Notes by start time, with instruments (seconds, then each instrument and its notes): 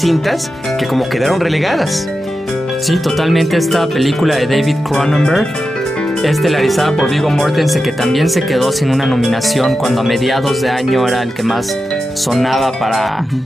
Already playing: kora D4 E4
0.02 kora C3, shaker
0.23 kora E4
0.33 shaker
0.44 kora D4
0.64 kora C3, balafon E5, shaker
0.74 shaker
0.84 kora E4, balafon C5, shaker
1.04 balafon C5, shaker
1.25 kora G2, balafon B4, shaker
1.35 shaker
1.66 kora A4, balafon B4
1.86 kora G3, balafon C5, shaker
2.07 balafon D5, shaker
2.27 kora G4, shaker
2.48 kora C3, balafon C5, shaker
2.68 kora C4, balafon C5
2.79 shaker
2.88 kora G4, balafon B4, shaker
2.99 shaker
3.09 kora C4, balafon A4, shaker
3.30 balafon G4
3.40 shaker
3.50 kora G3, balafon E4
3.71 balafon A4, shaker
3.81 shaker
3.91 kora F4, balafon G4
4.01 shaker
4.12 kora D3, balafon A4
4.32 kora D4, balafon C5, shaker
4.52 kora A3, balafon D5
4.63 shaker
4.73 shaker
4.93 kora C3 G5, balafon C5, shaker
5.05 kora F5
5.14 balafon C5, kora E5
5.25 kora G5, shaker
5.35 balafon B4, kora F5, shaker
5.45 kora E5, shaker
5.54 kora C4 D5, balafon A4, shaker
5.65 kora C5
5.76 balafon G4, kora B4
5.86 kora A4, shaker
5.96 kora G3 B4, balafon E4
6.07 kora C5
6.17 balafon A4, kora B4, shaker
6.27 kora A4
6.37 balafon G4, kora B4
6.47 kora A4, shaker
6.57 kora G2 G4, balafon G4
6.67 kora F4
6.77 kora G4, balafon A4, shaker
6.87 kora A4
6.98 kora D3 G4, balafon B4
7.08 kora F4, shaker
7.18 kora E4, shaker
7.29 kora D4
7.38 kora C3, balafon C5, shaker
7.48 balafon C5
7.55 balafon C5
7.62 balafon C5
7.69 balafon C5, shaker
7.77 kora G4, balafon C5, shaker
7.85 balafon C5
7.91 shaker
8.00 kora C4, balafon A4, shaker
8.21 balafon G4
8.31 shaker
8.41 kora G3, balafon B4
8.62 balafon A4, shaker
8.73 shaker
8.93 shaker
9.02 kora D3, balafon B4
9.23 kora D4, balafon C5, shaker
9.43 kora A3, balafon D5
9.54 shaker
9.64 balafon D5
9.84 kora C3, balafon C5, shaker
9.95 shaker
10.05 kora C4, balafon C5
10.16 shaker
10.26 kora G4, balafon B4, shaker
10.46 kora C4, balafon A4, shaker
10.77 shaker
10.88 kora G3, balafon G4
10.98 shaker
11.08 balafon B4, shaker
11.18 shaker
11.29 kora B4
11.38 shaker
11.49 kora G2, balafon B4, shaker
11.69 kora G4, balafon D5, shaker
11.91 kora D3, balafon D5
12.00 shaker
12.11 shaker
12.31 kora C3, balafon E5, shaker
12.52 kora C4, balafon G5
12.61 shaker
12.72 kora G4, balafon F5, shaker
12.93 kora C4, balafon E5, shaker